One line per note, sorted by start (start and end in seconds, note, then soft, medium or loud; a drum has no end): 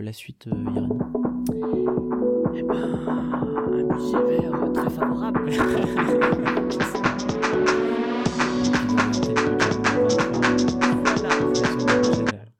0.52 0.92 B1 loud
0.52 8.22 B3 medium
0.52 0.65 B3 medium
0.52 8.22 D4 medium
0.52 8.22 F#4 medium
0.52 8.22 C#5 medium
0.52 kick loud
0.52 low bongo medium
0.52 shaker medium
0.66 clap medium
0.76 high bongo loud
0.76 low bongo medium
0.90 0.98 F#1 medium
0.90 high bongo medium
0.90 shaker medium
1.00 kick loud
1.00 clap medium
1.00 low bongo medium
1.00 shaker medium
1.14 1.24 B3 loud
1.14 high bongo loud
1.14 shaker soft
1.24 1.57 B1 medium
1.24 kick medium
1.24 clap medium
1.24 low bongo medium
1.39 shaker medium
1.49 1.62 A4 medium
1.49 kick loud
1.49 low bongo medium
1.49 shaker medium
1.63 clap medium
1.63 shaker soft
1.73 2.13 F#1 medium
1.73 1.81 F#4 medium
1.73 low bongo medium
1.87 clap medium
1.87 high bongo medium
1.87 shaker medium
1.97 2.05 B3 medium
1.97 kick loud
1.97 low bongo medium
1.97 shaker medium
2.11 2.19 B1 medium
2.11 2.21 A3 medium
2.11 clap medium
2.11 shaker soft
2.22 2.34 B4 medium
2.22 low bongo medium
2.35 2.41 E4 medium
2.35 shaker medium
2.45 2.85 B1 loud
2.45 2.58 B3 medium
2.45 kick loud
2.45 clap medium
2.45 low bongo medium
2.45 shaker medium
2.60 shaker soft
2.70 clap medium
2.70 high bongo medium
2.70 low bongo medium
2.83 2.91 F#1 medium
2.83 high bongo medium
2.83 shaker medium
2.94 kick loud
2.94 low bongo medium
2.94 shaker medium
3.07 3.17 B3 medium
3.07 clap medium
3.07 high bongo medium
3.07 shaker soft
3.18 3.51 B1 medium
3.18 kick medium
3.18 low bongo loud
3.33 clap medium
3.33 shaker medium
3.42 3.55 A4 medium
3.42 kick loud
3.42 low bongo medium
3.42 shaker medium
3.57 clap medium
3.57 shaker soft
3.66 4.06 F#1 medium
3.66 3.74 F#4 medium
3.66 low bongo medium
3.81 shaker medium
3.90 3.98 B3 medium
3.90 kick loud
3.90 clap medium
3.90 low bongo medium
3.90 shaker medium
4.05 4.12 B1 medium
4.05 4.14 A3 medium
4.05 shaker soft
4.13 4.28 B4 medium
4.13 clap medium
4.13 high bongo medium
4.13 low bongo loud
4.29 4.35 E4 medium
4.29 shaker medium
4.39 4.79 B1 loud
4.39 4.52 B3 medium
4.39 kick loud
4.39 riser medium
4.39 low bongo medium
4.39 shaker medium
4.53 clap medium
4.53 muted conga soft
4.53 high conga loud
4.53 shaker soft
4.62 high bongo loud
4.62 low bongo medium
4.77 4.85 F#1 medium
4.77 clap medium
4.77 high bongo medium
4.77 high conga medium
4.77 shaker medium
4.87 kick loud
4.87 low bongo medium
4.87 shaker medium
5.02 5.11 B3 loud
5.02 clap medium
5.02 high bongo loud
5.02 shaker soft
5.11 5.44 B1 medium
5.11 kick medium
5.11 low bongo medium
5.11 muted conga soft
5.26 shaker medium
5.35 5.49 A4 medium
5.35 kick loud
5.35 clap medium
5.35 low bongo medium
5.35 muted conga soft
5.35 shaker medium
5.50 shaker soft
5.60 5.99 F#1 medium
5.60 5.68 F#4 loud
5.60 clap medium
5.60 low bongo loud
5.60 muted conga medium
5.74 high bongo medium
5.74 high conga medium
5.74 low conga loud
5.74 shaker medium
5.84 5.92 B3 medium
5.84 kick loud
5.84 low bongo medium
5.84 shaker medium
5.98 6.06 B1 medium
5.98 6.08 A3 medium
5.98 clap medium
5.98 muted conga soft
5.98 high conga loud
5.98 shaker soft
6.08 6.21 B4 medium
6.08 low bongo medium
6.22 6.28 E4 medium
6.22 clap medium
6.22 muted conga medium
6.22 high conga medium
6.22 shaker medium
6.32 6.72 B1 loud
6.32 6.45 B3 medium
6.32 kick loud
6.32 low bongo medium
6.32 shaker medium
6.46 clap medium
6.46 muted conga medium
6.46 high conga loud
6.46 shaker soft
6.57 high bongo loud
6.57 low bongo medium
6.70 6.78 F#1 medium
6.70 high bongo medium
6.70 high conga medium
6.70 shaker medium
6.80 kick loud
6.80 clap medium
6.80 low bongo medium
6.80 muted conga soft
6.80 shaker medium
6.95 7.04 B3 loud
6.95 high bongo medium
6.95 shaker soft
7.05 7.38 B1 medium
7.05 kick medium
7.05 clap medium
7.05 low bongo medium
7.05 muted conga medium
7.05 high conga medium
7.05 low conga loud
7.19 shaker medium
7.29 7.42 A4 medium
7.29 kick loud
7.29 low bongo medium
7.29 muted conga soft
7.29 high conga medium
7.29 shaker medium
7.43 clap medium
7.43 shaker soft
7.53 7.77 F#1 medium
7.53 7.61 F#4 loud
7.53 low bongo medium
7.53 muted conga soft
7.53 high conga medium
7.67 clap medium
7.67 shaker medium
8.25 8.65 B1 loud
8.25 12.31 B3 medium
8.25 8.39 B3 medium
8.25 12.31 D4 medium
8.25 12.09 F#4 medium
8.25 12.31 C#5 medium
8.25 kick loud
8.25 crash medium
8.25 shaker medium
8.40 clap medium
8.40 muted conga soft
8.40 high conga loud
8.40 shaker soft
8.64 8.72 F#1 medium
8.64 high conga medium
8.64 shaker medium
8.74 kick loud
8.74 clap medium
8.74 muted conga soft
8.74 shaker medium
8.89 8.98 B3 loud
8.89 shaker soft
8.98 9.31 B1 medium
8.98 kick medium
8.98 clap medium
8.98 muted conga medium
9.13 shaker medium
9.23 9.36 A4 medium
9.23 kick loud
9.23 muted conga soft
9.23 shaker medium
9.37 clap medium
9.37 shaker soft
9.47 9.87 F#1 medium
9.47 9.55 F#4 loud
9.47 muted conga medium
9.61 clap medium
9.61 high conga medium
9.61 low conga loud
9.61 shaker medium
9.71 9.79 B3 medium
9.71 kick loud
9.71 shaker medium
9.85 9.93 B1 medium
9.85 9.95 A3 medium
9.85 clap loud
9.85 muted conga soft
9.85 high conga loud
9.85 shaker soft
9.95 10.08 B4 loud
9.95 mid tom medium
10.09 10.15 E4 medium
10.09 muted conga medium
10.09 high conga medium
10.09 shaker medium
10.19 10.59 B1 loud
10.19 10.33 B3 medium
10.19 kick loud
10.19 clap medium
10.19 shaker medium
10.33 muted conga medium
10.33 high conga loud
10.33 shaker soft
10.43 clap medium
10.58 10.66 F#1 medium
10.58 high conga medium
10.58 shaker medium
10.68 kick loud
10.68 muted conga soft
10.68 shaker medium
10.82 10.91 B3 loud
10.82 clap medium
10.82 shaker soft
10.92 11.25 B1 medium
10.92 kick medium
10.92 mid tom medium
10.92 muted conga medium
10.92 high conga medium
10.92 low conga loud
11.06 clap medium
11.06 shaker medium
11.17 11.29 A4 medium
11.17 kick loud
11.17 muted conga soft
11.17 high conga medium
11.17 shaker medium
11.31 clap medium
11.31 shaker soft
11.40 11.81 F#1 medium
11.40 11.48 F#4 loud
11.40 muted conga medium
11.40 high conga medium
11.55 shaker medium
11.65 11.73 B3 medium
11.65 kick loud
11.65 clap medium
11.65 shaker medium
11.79 11.87 B1 medium
11.79 11.89 A3 medium
11.79 muted conga soft
11.79 shaker soft
11.89 12.02 B4 loud
11.89 clap loud
11.89 mid tom medium
12.03 12.09 E4 medium
12.03 muted conga medium
12.03 low conga medium
12.03 shaker medium
12.13 12.31 B1 loud
12.13 12.26 B3 medium
12.13 12.31 E4 medium
12.13 kick loud
12.13 shaker medium
12.27 clap medium
12.27 muted conga soft
12.27 high conga loud
12.27 shaker soft